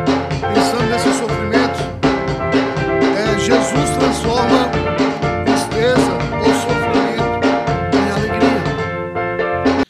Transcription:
<<
  \new Staff \with { instrumentName = "Clean electric guitar" } { \time 4/4 \key f \major \tempo 4 = 122 r4 <a' c'' f''>8 r4. <a' c'' f''>8 r8 | r4 <g' c'' e''>8 r4. <g' c'' e''>8 r8 | r4 <a' d'' f''>8 r4. <a' d'' f''>8 r8 | r4 <bes' d'' f''>8 r4. <bes' d'' f''>8 r8 |
r4 <a' c'' f''>8 r4. <a' c'' f''>8 r8 | }
  \new Staff \with { instrumentName = "Grand piano" } { \time 4/4 \key f \major << { r1 | r1 | r2. a''8 f''8~ | f''8 r2. r8 |
r1 | } \\ { <f' a' c'' f''>8 r16 <f' a' c'' g''>8. r16 <f' a' c'' f''>8 r16 <f' a' c'' f''>16 r16 <f' a' c'' f''>8. r16 | <e' g' c'' e''>8 r16 <e' g' c'' e''>8. r16 <e' g' c'' e''>8 r16 <e' g' c'' e''>16 r16 <e' g' c'' e''>8 <f' a' d'' f''>8~ | <f' a' d'' f''>8 r16 <f' a' d'' g''>8. r16 <f' a' d'' f''>8 r16 <f' a' d'' f''>16 r4 r16 | <f' bes' d'' f''>8 r16 <f' bes' d'' f''>8. r16 <f' bes' d'' f''>8 r16 <f' bes' d'' f''>16 r16 <f' bes' d'' f''>8 <f' a' c'' f''>8~ |
<f' a' c'' f''>8 r16 <f' a' c'' f''>8. r16 <f' a' c'' f''>8 r16 <f' a' c'' f''>16 r16 <f' a' c'' d''>8. r16 | } >> }
  \new Staff \with { instrumentName = "Grand piano" } { \clef bass \time 4/4 \key f \major r1 | c4. r2 d8~ | d4 r2. | bes,4. r2 r8 |
r1 | }
  \new Staff \with { instrumentName = "Horn section" } { \time 4/4 \key f \major r4. <f c' a'>8. r4. r16 | r4. <e c' g'>8. r4. r16 | r4. <f d' a'>8. r4. r16 | r4. <f d' bes'>8. r4. r16 |
r4. <f c' a'>8. r4. r16 | }
  \new Staff \with { instrumentName = "Tonewheel organ" } { \time 4/4 \key f \major r1 | <c' g'>2.~ <c' g'>8 <a f'>8~ | <a f'>1 | <bes f'>2.~ <bes f'>8 <c' a'>8~ |
<c' a'>1 | }
  \new Staff \with { instrumentName = "Tonewheel organ" } { \clef bass \time 4/4 \key f \major r1 | e2.~ e8 d8~ | d1~ | d2.~ d8 f8~ |
f1 | }
  \new Staff \with { instrumentName = "Fingered electric bass" } { \clef bass \time 4/4 \key f \major f,,8. g,,16 a,,8 a,,8 r8 f,,8 f,,8 bes,,8 | c,8. e,16 a,,8 bes,,8 r8 c,4 d,8 | d,8. c,16 d,8 f,8 r8 f,8 a,,8 d8 | bes,,8. d,16 g,,8 a,,8 r8 bes,,4 f,,8 |
f,,8. e,,16 f,,8 a,,8 r8 a,,8 r16 f,,16 f,8 | }
  \new DrumStaff \with { instrumentName = "Drums" } \drummode { \time 4/4 <hh sn>8 <hh bd>8 <hh sn>16 sn16 <hh bd>16 hh16 <hh sn>8 <hh bd>8 <hh sn>8 <hh bd>8 | <hh bd sn>8 <hh bd>8 <hh sn>16 sn16 <hh bd>8 <hh sn>16 hh16 <hh bd>8 <hh sn>8 <hh bd>8 | <hh sn>8 <hh bd>8 <hh sn>8 <hh bd>8 <hh sn>16 hh16 <hh bd>8 <hh sn>8 <hh bd>8 | <hh bd sn>8 <hh bd>8 <hh sn>16 sn16 <hh bd>8 <hh sn>8 <hh bd>8 <hh sn>8 <hh bd>8 |
<hh sn>8 <hh bd>8 <hh sn>16 sn16 <hh bd>16 hh16 r4 r8 sn16 sn16 | }
>>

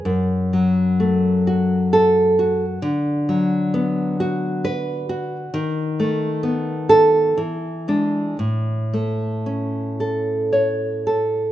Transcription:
\new Staff \with { instrumentName = "Nylon-string guitar" } { \time 3/4 \key a \major \tempo 4 = 64 << { r2 a'4 | r2 b'4 | r4. a'8 r8 d'8 | r2 cis''4 | } \\ { fis,8 fis8 a8 fis'4 fis'8 | d8 fis8 b8 fis'4 fis'8 | dis8 a8 b4 e8 gis8 | a,8 a8 cis'8 a'4 a'8 | } >> }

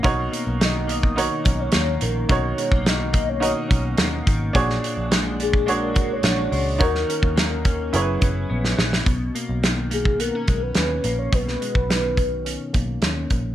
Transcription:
<<
  \new Staff \with { instrumentName = "Soft synth lead" } { \time 4/4 \key b \major \tempo 4 = 106 r4 dis''8 dis''4~ dis''32 dis''32 cis''8. ais'8 | cis''8 cis''8 dis''8. cis''4 r4 r16 | r4. gis'8 ais'8. cis''4~ cis''16 | ais'8 ais'8 ais'4 b'4. r8 |
r4. gis'8 ais'8. b'4 cis''16 | b'2. r4 | }
  \new Staff \with { instrumentName = "Upright piano" } { \time 4/4 \key b \major <dis' fis' ais' cis''>4 r4 <dis' fis' ais' cis''>4 r4 | <dis' fis' ais' cis''>4 r4 <dis' fis' ais' dis''>4 r4 | <d' fis' gis' cis''>4 r4 <d' fis' gis' cis''>4 r4 | <dis' fis' ais' cis''>4 r4 <e' gis' ais' b' cis''>4 r4 |
r1 | r1 | }
  \new Staff \with { instrumentName = "Clean electric guitar" } { \time 4/4 \key b \major b,8 ais8 dis8 ais8 dis8 cis'8 ais8 dis8 | b,8 gis16 ais16 dis8 ais8 dis8 cis'8 ais8 dis8 | ais,8 d'8 gis8 d'8 gis8 fis'8 d'8 gis8 | dis8 cis'8 ais8 cis'8 fis,8 cis'8 b8 e8 |
b,8 ais8 dis8 ais8 b16 cis'16 gis16 r16 cis'8 ais8 | b,8 gis16 r16 dis4 cis'8 ais8 cis'8 ais8 | }
  \new Staff \with { instrumentName = "Picked electric bass" } { \clef bass \time 4/4 \key b \major b,,8 r16 b,,4. r16 b,,8 dis,8 ais,,8 | b,,8 r16 b,,4. r16 b,,8 dis,8 gis,,8 | ais,,8 r16 ais,,2~ ais,,16 ais,,8 cis,8 | dis,8 r16 dis,4~ dis,16 fis,,8 fis,,8 ais,,8 ais,,8 |
b,,8 r16 b,,4. r16 b,,8 dis,8 ais,,8 | b,,8 r16 b,,4. r16 b,,8 dis,8 ais,,8 | }
  \new DrumStaff \with { instrumentName = "Drums" } \drummode { \time 4/4 <hh bd>8 hh8 <hh sn>8 hh16 bd16 hh8 <hh bd>8 <hh sn>8 hh8 | <hh bd>8 hh16 bd16 <hh sn>8 <hh bd>8 hh8 <hh bd>8 <hh sn>8 <hh bd>8 | <hh bd>16 sn16 hh8 <hh sn>8 hh16 bd16 hh8 <hh bd>8 <hh sn>8 hho8 | <hh bd>16 sn16 hh16 bd16 <hh sn>8 <hh bd>8 hh8 <hh bd>8 r16 sn16 sn16 sn16 |
<hh bd>8 hh8 <hh sn>8 hh16 bd16 hh8 <hh bd>8 <hh sn>8 hh8 | <hh bd>16 sn16 hh16 bd16 <hh sn>8 <hh bd>8 hh8 <hh bd>8 <hh sn>8 <hh bd>8 | }
>>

